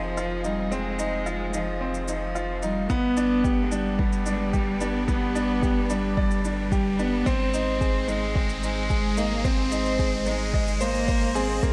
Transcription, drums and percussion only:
0.17 shaker soft
0.44 shaker medium
0.72 shaker soft
0.99 shaker medium
1.26 shaker soft
1.54 shaker medium
1.95 shaker soft
2.08 shaker medium
2.36 shaker soft
2.63 shaker medium
2.90 kick medium
2.90 shaker soft
3.17 shaker medium
3.44 kick medium
3.44 shaker soft
3.72 shaker medium
3.99 kick loud
4.12 shaker soft
4.26 shaker medium
4.53 kick medium
4.53 shaker soft
4.81 shaker medium
5.08 kick medium
5.08 shaker soft
5.36 shaker medium
5.63 kick loud
5.63 shaker soft
5.90 shaker medium
6.17 kick medium
6.31 shaker soft
6.45 shaker medium
6.72 kick loud
6.72 shaker soft
6.99 shaker medium
7.26 kick medium
7.26 shaker soft
7.54 shaker medium
7.81 kick medium
7.81 shaker soft
8.08 shaker medium
8.36 kick loud
8.49 shaker soft
8.63 shaker medium
8.90 kick medium
8.90 shaker soft
9.17 shaker medium
9.44 kick loud
9.44 shaker soft
9.72 shaker medium
9.86 shaker soft
9.99 kick loud
9.99 shaker soft
10.26 shaker medium
10.54 kick loud
10.67 shaker soft
10.81 shaker medium
10.94 shaker soft
11.08 kick loud
11.08 shaker soft
11.35 shaker medium
11.63 kick loud
11.63 shaker soft

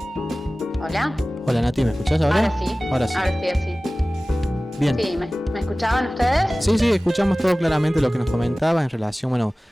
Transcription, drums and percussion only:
0.00 closed hi-hat medium
0.30 snare loud
0.30 closed hi-hat medium
0.59 closed hi-hat medium
0.74 kick medium
0.89 closed hi-hat medium
1.18 kick medium
1.18 closed hi-hat medium
1.48 snare loud
1.48 closed hi-hat medium
1.63 kick medium
1.77 open hi-hat medium
1.93 snare soft
2.07 kick loud
2.07 closed hi-hat medium
2.36 closed hi-hat medium
2.66 snare loud
2.66 closed hi-hat medium
2.95 open hi-hat medium
3.25 closed hi-hat medium
3.55 kick medium
3.55 closed hi-hat medium
3.84 snare loud
3.84 closed hi-hat medium
3.99 kick medium
4.14 open hi-hat medium
4.30 snare soft
4.43 kick loud
4.43 closed hi-hat medium
4.72 snare soft
4.72 closed hi-hat medium
5.02 snare loud
5.02 closed hi-hat medium
5.32 closed hi-hat medium
5.47 kick medium
5.61 closed hi-hat medium
5.77 snare soft
5.91 kick medium
5.91 closed hi-hat medium
6.20 snare loud
6.20 closed hi-hat medium
6.35 kick medium
6.50 open hi-hat medium
6.79 kick loud
6.79 crash medium
6.94 closed hi-hat soft
7.09 closed hi-hat medium
7.24 closed hi-hat soft
7.38 snare loud
7.38 closed hi-hat medium
7.68 open hi-hat medium
7.83 closed hi-hat soft
7.97 closed hi-hat medium
8.13 closed hi-hat soft
8.27 kick medium
8.27 closed hi-hat medium
8.42 closed hi-hat soft

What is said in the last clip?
Hola. Hola Nati, ¿me escuchás ahora? Ahora sí. Ahora sí. Ahora sí, sí. Bien. Sí, ¿me, escuchaban ustedes? Sí, sí, escuchamos todo claramente lo que nos comentaba en relación, bueno,